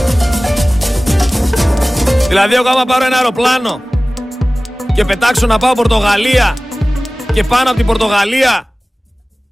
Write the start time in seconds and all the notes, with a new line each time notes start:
Already playing: B3 A4 D5 F#5, riser
0.09 B3
0.33 B3, closed hi-hat
0.57 B3
0.81 closed hi-hat
0.96 B3
1.20 C#4
1.29 closed hi-hat
1.44 B3
1.53 cross-stick
1.77 D4, closed hi-hat
2.01 B3
2.25 B3, closed hi-hat
2.49 B3
2.73 closed hi-hat
2.88 B3
3.12 C#4
3.21 closed hi-hat
3.36 B3
3.45 cross-stick
3.69 D4, closed hi-hat
3.93 B3, kick
4.17 B3, closed hi-hat
4.32 shaker
4.41 B3, kick
4.56 shaker
4.65 closed hi-hat
4.80 B3, shaker
4.89 F#5, kick
5.04 C#4, shaker
5.13 closed hi-hat
5.28 B3, shaker
5.37 kick, cross-stick
5.52 shaker
5.61 B3, closed hi-hat
5.76 shaker
5.85 B3, kick
6.09 B3, closed hi-hat
6.24 shaker
6.33 B3, kick
6.48 shaker
6.57 closed hi-hat
6.72 B3, shaker
6.81 kick
6.96 C#4, shaker
7.05 closed hi-hat
7.20 B3, shaker
7.29 kick, cross-stick
7.44 shaker
7.53 B3, closed hi-hat
7.68 shaker
7.77 B3, kick
8.01 B3, closed hi-hat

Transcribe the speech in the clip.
Δηλαδή εγώ άμα πάρω ένα αεροπλάνο και πετάξω να πάω Πορτογαλία και πάνω από την Πορτογαλία